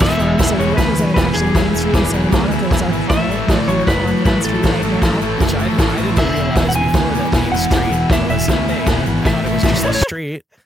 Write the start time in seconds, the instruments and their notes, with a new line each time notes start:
0.00 picked electric bass E1, distorted electric guitar E2 B2 E3, transistor combo organ G#4 B4 E5, electric slide guitar E5, kick, snare, crash
0.19 picked electric bass E1, distorted electric guitar E2 B2 E3, transistor combo organ G#4 B4 E5, shaker
0.39 picked electric bass E1, distorted electric guitar E2 B2 E3, transistor combo organ G#4 B4 E5, kick, snare, open hi-hat, shaker
0.58 picked electric bass E1, distorted electric guitar E2 B2 E3, transistor combo organ G#4 B4 F#5, electric slide guitar C#5, shaker
0.77 picked electric bass D2, distorted electric guitar E2 B2 E3, transistor combo organ G#4 B4 C#5, electric slide guitar B4, kick, snare, open hi-hat, shaker
0.97 distorted electric guitar E2 B2 E3, transistor combo organ G#4 B4 C#5, shaker
1.14 picked electric bass E1, distorted electric guitar E2 B2 E3, transistor combo organ G#4 B4 E5, electric slide guitar B4, kick, snare, open hi-hat, shaker
1.34 picked electric bass E1, distorted electric guitar E2 B2 E3, electric slide guitar G#4, transistor combo organ G#4 B4 D5, shaker
1.46 shaker
1.54 picked electric bass E1, distorted electric guitar E2 B2 E3, transistor combo organ G#4 B4 E5, kick, snare, open hi-hat, shaker
1.73 picked electric bass E1, distorted electric guitar E2 B2 E3, transistor combo organ G#4 B4 E5, shaker
1.92 picked electric bass E1, distorted electric guitar E2 B2 E3, transistor combo organ G#4 B4 D5, kick, snare, open hi-hat, shaker
2.11 picked electric bass E1, distorted electric guitar E2 B2 E3, transistor combo organ G#4 B4 F#5, shaker
2.22 shaker
2.31 picked electric bass D2, distorted electric guitar E2 B2 E3, transistor combo organ G#4 B4 D5, kick, snare, open hi-hat, shaker
2.50 distorted electric guitar E2 B2 E3, transistor combo organ G#4 B4 E5, shaker
2.62 shaker
2.70 picked electric bass E1, distorted electric guitar E2 B2 E3, transistor combo organ G#4 B4 E5, kick, snare, open hi-hat, shaker
2.89 picked electric bass G#1, distorted electric guitar E2 B2 E3, transistor combo organ G#4 B4 E5
2.93 shaker
3.03 shaker
3.09 picked electric bass A1, distorted electric guitar A2 E3 A3, transistor combo organ A4 C#5 E5, electric slide guitar E5, kick, snare, open hi-hat, shaker
3.28 picked electric bass A1, distorted electric guitar A2 E3 A3, transistor combo organ A4 C#5 E5, shaker
3.48 picked electric bass A1, distorted electric guitar A2 E3 A3, transistor combo organ A4 C#5 E5, kick, snare, open hi-hat, shaker
3.56 electric slide guitar D5
3.66 picked electric bass A1, distorted electric guitar A2 E3 A3, transistor combo organ A4 C#5 E5, electric slide guitar C#5, shaker
3.80 shaker
3.86 picked electric bass F#1, distorted electric guitar A2 E3 A3, transistor combo organ A4 C#5 F#5, electric slide guitar B4, kick, snare, open hi-hat, shaker
4.05 distorted electric guitar A2 E3 A3, transistor combo organ A4 C#5 F#5, shaker
4.16 shaker
4.25 picked electric bass A1, distorted electric guitar A2 E3 A3, transistor combo organ A4 C#5 E5, electric slide guitar B4, kick, snare, open hi-hat, shaker
4.44 picked electric bass A1, distorted electric guitar A2 E3 A3, electric slide guitar A4, transistor combo organ A4 C#5 E5, shaker
4.54 shaker
4.63 picked electric bass A1, distorted electric guitar A2 E3 A3, transistor combo organ A4 C#5 F#5, kick, snare, open hi-hat, shaker
4.82 picked electric bass A1, distorted electric guitar A2 E3 A3, transistor combo organ A4 C#5 E5, shaker
4.93 shaker
5.02 picked electric bass A1, distorted electric guitar A2 E3 A3, transistor combo organ A4 C#5 E5, kick, snare, open hi-hat, shaker
5.13 shaker
5.21 picked electric bass A1, distorted electric guitar A2 E3 A3, transistor combo organ A4 C#5 E5, shaker
5.40 picked electric bass F#1, distorted electric guitar A2 E3 A3, transistor combo organ A4 C#5 E5, kick, snare, open hi-hat, shaker
5.59 distorted electric guitar A2 E3 A3, transistor combo organ A4 C#5 E5, shaker
5.70 shaker
5.78 picked electric bass A1, distorted electric guitar A2 E3 A3, transistor combo organ A4 C#5 E5, kick, snare, open hi-hat, shaker
5.89 shaker
5.98 picked electric bass A1, distorted electric guitar A2 E3 A3, transistor combo organ A4 C#5 E5, shaker
6.08 shaker
6.16 picked electric bass E1, distorted electric guitar E2 B2 E3, transistor combo organ G#4 B4 E5, electric slide guitar E5, kick, snare, crash, shaker
6.35 picked electric bass E1, distorted electric guitar E2 B2 E3, transistor combo organ G#4 B4 E5, shaker
6.54 picked electric bass E1, distorted electric guitar E2 B2 E3, transistor combo organ G#4 B4 E5, kick, snare, open hi-hat, shaker
6.69 electric slide guitar F#5
6.74 picked electric bass E1, distorted electric guitar E2 B2 E3, transistor combo organ G#4 B4 E5, electric slide guitar G#5, shaker
6.85 shaker
6.93 picked electric bass D2, distorted electric guitar E2 B2 E3, transistor combo organ G#4 B4 C#5, kick, snare, open hi-hat, shaker
7.11 distorted electric guitar E2 B2, transistor combo organ G#4 B4 D5, shaker
7.16 distorted electric guitar E3
7.25 shaker
7.32 picked electric bass E1, distorted electric guitar E2 B2 E3, transistor combo organ G#4 B4 F#5, kick, snare, open hi-hat, shaker
7.50 picked electric bass E1, distorted electric guitar E2 B2, transistor combo organ G#4 B4 E5, electric slide guitar F#5
7.54 distorted electric guitar E3, shaker
7.64 shaker
7.70 picked electric bass E1, distorted electric guitar E2 B2 E3, transistor combo organ G#4 B4 D5, kick, snare, open hi-hat, shaker
7.90 picked electric bass E1, distorted electric guitar E2 B2 E3, transistor combo organ G#4 B4 E5, shaker
8.09 picked electric bass E1, distorted electric guitar E2 B2 E3, transistor combo organ G#4 B4 D5, kick, snare, open hi-hat, shaker
8.13 electric slide guitar E5
8.29 picked electric bass E1, distorted electric guitar E2 B2 E3, transistor combo organ G#4 B4 E5, electric slide guitar E5, shaker
8.40 shaker
8.48 picked electric bass D2, distorted electric guitar E2 B2 E3, transistor combo organ G#4 B4 C#5, kick, snare, open hi-hat, shaker
8.68 distorted electric guitar E2 B2 E3, transistor combo organ G#4 B4 E5, shaker
8.79 shaker
8.87 picked electric bass E1, distorted electric guitar E2 B2 E3, transistor combo organ G#4 B4 F#5, kick, snare, open hi-hat, shaker
9.04 picked electric bass G#1, distorted electric guitar E2 B2 E3, transistor combo organ G#4 B4 F#5, shaker
9.17 shaker
9.23 picked electric bass A1, distorted electric guitar A2 E3, transistor combo organ A4 C#5 E5, kick, snare, open hi-hat, shaker
9.27 distorted electric guitar A3, electric slide guitar E5
9.43 picked electric bass A1, distorted electric guitar A2 E3 A3, transistor combo organ A4 C#5 E5, shaker
9.63 picked electric bass A1, distorted electric guitar A2 E3 A3, transistor combo organ A4 C#5 E5, kick, snare, open hi-hat, shaker
9.82 picked electric bass A1, distorted electric guitar A2 E3 A3, transistor combo organ A4 C#5 E5, electric slide guitar C#5, shaker
9.95 electric slide guitar C#5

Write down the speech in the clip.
firm. So we represented actually Main Street in Santa Monica was our client. We're here on Main Street right now. Which I, I didn't realize before that Main Street was a thing. I thought it was just the street.